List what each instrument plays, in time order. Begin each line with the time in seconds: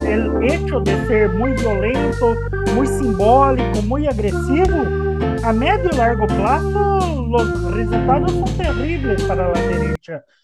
Already playing: tonewheel organ D2 D3 C4 E4 F4 A4
0.24 tonewheel organ F4
0.35 tonewheel organ G4
0.49 snare, closed hi-hat
0.86 hollow-body jazz guitar D3 A3 C4 F4, tonewheel organ A4, snare, ride
1.02 tonewheel organ A1
1.45 tonewheel organ C5
1.57 snare, closed hi-hat
1.94 tonewheel organ A1, hollow-body jazz guitar G3 D4 F4 A#4, open hi-hat
1.99 tonewheel organ A#4
2.11 tonewheel organ G1, open hi-hat
2.53 tonewheel organ G4
2.66 hollow-body jazz guitar G3 D4 F4 A#4, snare, closed hi-hat
3.02 open hi-hat
3.20 tonewheel organ A#1, open hi-hat
3.58 hollow-body jazz guitar G3 D4 F4 A#4
3.74 snare, closed hi-hat
4.10 tonewheel organ C2, open hi-hat
4.28 tonewheel organ D2 F4, open hi-hat
4.65 kick, ride
4.69 tonewheel organ G4
4.83 tonewheel organ D#2
5.20 hollow-body jazz guitar D3 A3 C4 F4, tonewheel organ A4
5.37 tonewheel organ A1, open hi-hat
5.77 tonewheel organ C5
5.92 tonewheel organ C2, snare, closed hi-hat
5.97 tonewheel organ A4
6.29 hollow-body jazz guitar D3 A3 C4 F4, open hi-hat
6.46 tonewheel organ D2 G4, open hi-hat
7.00 snare, closed hi-hat
7.37 tonewheel organ F4, snare, open hi-hat
7.55 tonewheel organ A1, open hi-hat
7.92 hollow-body jazz guitar D3 A3 C4 F4
8.10 high tom
8.27 snare
8.46 snare
8.63 tonewheel organ G1, kick, crash
8.69 tonewheel organ F4
9.04 tonewheel organ G4
9.18 snare, closed hi-hat
9.54 tonewheel organ G#1, hollow-body jazz guitar G3 D4 F4 A#4, snare, open hi-hat
9.59 tonewheel organ A#4
9.72 tonewheel organ D2, open hi-hat